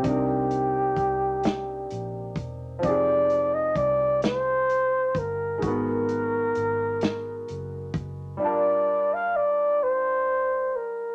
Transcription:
<<
  \new Staff \with { instrumentName = "Flugelhorn" } { \time 6/8 \key g \phrygian \tempo 4. = 43 g'2~ g'8 r8 | d''8. ees''16 d''8 c''4 bes'8 | bes'2~ bes'8 r8 | d''8. f''16 d''8 c''4 bes'8 | }
  \new Staff \with { instrumentName = "Grand piano" } { \time 6/8 \key g \phrygian <c c' d' ees' bes'>2. | <f c' ees' g' aes'>2. | <aes ces' ees' ges' bes'>2. | <g d' f' bes' a''>2. | }
  \new Staff \with { instrumentName = "Fingered electric bass" } { \clef bass \time 6/8 \key g \phrygian c,4 c,4 bes,,8 e,,8 | f,,4 c,4. g,,8 | aes,,4 aes,,4 ges,,8 ges,,8 | r2. | }
  \new DrumStaff \with { instrumentName = "Drums" } \drummode { \time 6/8 <hh bd>8 hh8 <hh bd>8 <hh sn>8 hh8 <hh bd>8 | <hh bd>8 hh8 <hh bd>8 <hh sn>8 hh8 <hh bd>8 | <hh bd>8 hh8 hh8 <hh sn>8 hh8 <hh bd>8 | r4. r4. | }
>>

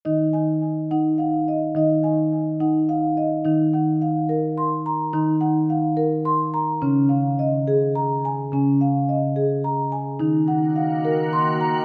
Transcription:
<<
  \new Staff \with { instrumentName = "Marimba" } { \time 6/8 \key ees \dorian \tempo 4. = 71 << { ees''8 aes''4 ges''8 f''8 ees''8 | ees''8 aes''4 ges''8 f''8 ees''8~ | ees''8 ges''8 f''4 c'''8 bes''8~ | bes''8 ges''8 f''4 c'''8 bes''8~ |
bes''8 f''8 ees''4 bes''8 aes''8~ | aes''8 f''8 ees''4 bes''8 aes''8~ | aes''8 ges''8 f''4 c'''8 bes''8 | } \\ { ees'4 r8 ees'4 r8 | ees'4 r8 ees'4 r8 | ees'4 r8 bes'4 r8 | ees'4 r8 bes'4 r8 |
des'4 r8 aes'4 r8 | des'4 r8 aes'4 r8 | ees'4 r8 bes'4 r8 | } >> }
  \new Staff \with { instrumentName = "Marimba" } { \clef bass \time 6/8 \key ees \dorian ees2. | ees2. | ees2. | ees2. |
des2. | des2. | ees2. | }
  \new Staff \with { instrumentName = "Ambient pad" } { \time 6/8 \key ees \dorian r2. | r2. | r2. | r2. |
r2. | r2. | <ees bes ges'>2. | }
>>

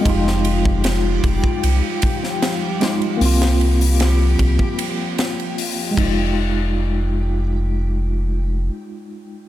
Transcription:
<<
  \new Staff \with { instrumentName = "Tine electric piano" } { \time 4/4 \key f \minor \tempo 4 = 76 <aes ees' f'>2.~ <aes ees' f'>8 <aes ees' f'>8 | <bes c' f'>2.~ <bes c' f'>8 <aes ees' f'>8~ | <aes ees' f'>1 | }
  \new Staff \with { instrumentName = "Synth texture" } { \time 4/4 \key f \minor <g g'>1~ | <g g'>1 | r1 | }
  \new Staff \with { instrumentName = "String machine" } { \time 4/4 \key f \minor <f f'>1~ | <f f'>2.~ <f f'>8 r8 | r1 | }
  \new Staff \with { instrumentName = "Analog synth bass" } { \clef bass \time 4/4 \key f \minor f,,4. f,,8 c,8 r4. | c,4. c,8 r4. f,,8~ | f,,2. r4 | }
  \new DrumStaff \with { instrumentName = "Drums" } \drummode { \time 4/4 <bd cymr>16 sn16 cymr16 bd16 <cymr sn>8 <bd cymr>16 bd16 cymr8 <bd cymr>16 sn16 <cymr sn>8 <cymr sn>16 cymr16 | hho16 <cymr sn>16 cymr16 hho16 <cymr sn>8 <bd cymr>16 bd16 cymr8 <cymr sn>16 cymr16 hho8 <cymc bd>8 | r4 r4 r4 r4 | }
>>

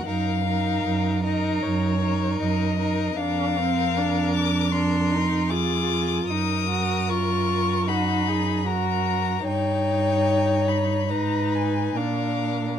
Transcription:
<<
  \new Staff \with { instrumentName = "Violin" } { \time 4/4 \key ees \minor \tempo 4 = 76 f''4. ees''8 des''4 ees''4 | f''4. d'''8 c'''4 d'''4 | ees'''4 des'''4 ces'''4 bes''4 | g''4. ces'''8 bes''8 aes''8 f''4 | }
  \new Staff \with { instrumentName = "Violin" } { \time 4/4 \key ees \minor bes'8 bes'4 bes'4 bes'4 bes'8 | bes'2. aes'4 | bes'2 ges'8 aes'8 bes'4 | des''2 ces''4 bes'4 | }
  \new Staff \with { instrumentName = "Viola" } { \time 4/4 \key ees \minor ees'8 ees'4 ees'4 ees'4 ees'8 | d'8 c'8 d'4 d'8 ees'8 f'4 | ees'8 ges'8 f'4 ees'4 ges'4 | ees'2 ees'4 d'4 | }
  \new Staff \with { instrumentName = "Cello" } { \clef bass \time 4/4 \key ees \minor ges,4 ges,4 ges,4 ges,4 | f,1 | ges,1 | g,2 aes,4 bes,4 | }
>>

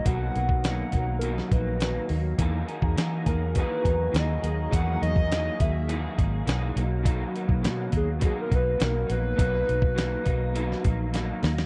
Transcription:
<<
  \new Staff \with { instrumentName = "Soft synth lead" } { \time 4/4 \key b \major \tempo 4 = 103 fis''4 fis''4 ais'8 b'4 r8 | r4. ais'8 b'4 dis''4 | fis''8 dis''4 e''4 r4. | r4. gis'8 gis'16 ais'16 b'8 ais'8 b'8~ |
b'2. r4 | }
  \new Staff \with { instrumentName = "Analog synth pad" } { \time 4/4 \key b \major <dis fis b>1 | <fis fis' gis' ais''>1~ | <fis fis' gis' ais''>2.~ <fis fis' gis' ais''>8 <fis b>8~ | <fis b>1~ |
<fis b>1 | }
  \new Staff \with { instrumentName = "Clean electric guitar" } { \time 4/4 \key b \major <b, fis ais dis'>8 <fis ais dis'>8 <b, fis ais dis'>8 <fis ais dis'>8 <b, fis ais dis'>8 <fis ais dis'>8 <b, fis ais dis'>8 <fis ais dis'>8 | <e ais dis' gis'>8 <ais dis' gis'>8 <e ais dis' gis'>8 <ais dis' gis'>8 <e ais dis' gis'>8 <ais dis' gis'>8 <e ais dis' gis'>8 <ais dis' gis'>8 | <e ais dis' gis'>8 <ais dis' gis'>8 <e ais dis' gis'>8 <ais dis' gis'>8 <e ais dis' gis'>8 <ais dis' gis'>8 <e ais dis' gis'>8 <fis ais dis'>8 | <b, fis ais dis'>8 <fis ais dis'>8 <b, fis ais dis'>8 <fis ais dis'>8 <b, fis ais dis'>8 <fis ais dis'>8 <b, fis ais dis'>8 <fis ais dis'>8 |
<b, fis ais dis'>8 <fis ais dis'>8 <b, fis ais dis'>8 <fis ais dis'>8 <b, fis ais dis'>8 <fis ais dis'>8 <b, fis ais dis'>8 <fis ais dis'>8 | }
  \new Staff \with { instrumentName = "Fingered electric bass" } { \clef bass \time 4/4 \key b \major b,,8 b,,4 b,,4 ais,,4 dis,8 | e,8 r16 e,16 e8 e,8. r16 e,8 dis,8 dis,8 | e,8 e,4 dis,4 gis,,8 b,,8 b,,8~ | b,,8 r16 b,,16 b,8 dis,8. r16 b,,8 b,,8 ais,,8 |
b,,8 b,,4 b,,4 ais,,4 dis,8 | }
  \new DrumStaff \with { instrumentName = "Drums" } \drummode { \time 4/4 <hh bd>8 hh16 bd16 <hh sn>8 <hh bd>8 hh16 sn16 <hh bd>8 <hh sn>8 hho8 | <hh bd>8 hh16 bd16 <hh sn>8 <hh bd>8 <hh bd>8 <hh bd>8 <hh sn>8 hh8 | <hh bd>8 hh16 bd16 <hh sn>8 <hh bd>8 hh8 <hh bd>8 <hh sn>8 hh8 | <hh bd>8 hh16 bd16 <hh sn>8 <hh bd>8 <hh bd>8 <hh bd>8 <hh sn>8 hh8 |
<hh bd>8 hh16 bd16 <hh sn>8 <hh bd>8 hh16 sn16 <hh bd>8 <hh sn>8 <hho sn>16 sn16 | }
>>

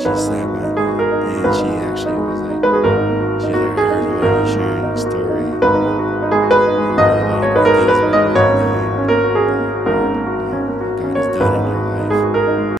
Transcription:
\new Staff \with { instrumentName = "Grand piano" } { \time 3/4 \key gis \minor \tempo 4 = 129 << { b'4. gis'8 ais'4 | b'2 r8 b'16 gis'16 | ais'4. fis'8 gis'4 | ais'2 r4 |
b'4. gis'8 b'4 | dis''4 cis''16 b'16 ais'8 b'8 dis''8 | cis''4. ais'8 gis'4 | ais'2 r8 cis''8 |
b'4. gis'8 ais'4 | } \\ { <gis,, gis,>16 dis'16 gis16 fis'8 dis'16 gis16 fis'8 dis'16 gis16 fis'16 | <gis,, gis,>16 dis'16 gis16 fis'8 dis'16 gis16 fis'8 dis'16 gis16 fis'16 | <gis,, gis,>16 dis'16 ais16 fis'8 dis'16 ais16 fis'8 dis'16 ais16 fis'16 | <gis,, gis,>16 dis'16 ais16 fis'8 dis'16 ais16 fis'8 dis'16 ais16 fis'16 |
<gis,, gis,>16 dis'16 gis16 fis'8 dis'16 gis16 fis'8 dis'16 gis16 fis'16 | <gis,, gis,>16 dis'16 gis16 fis'8 dis'16 gis16 fis'8 dis'16 gis16 fis'16 | <gis,, gis,>16 cis'16 ais16 fis'8 cis'16 ais16 fis'8 cis'16 ais16 fis'16 | <gis,, gis,>16 cis'16 ais16 fis'8 cis'16 ais16 fis'8 cis'16 ais16 fis'16 |
<gis,, gis,>16 dis'16 gis16 fis'8 dis'16 gis16 fis'8 dis'16 gis16 fis'16 | } >> }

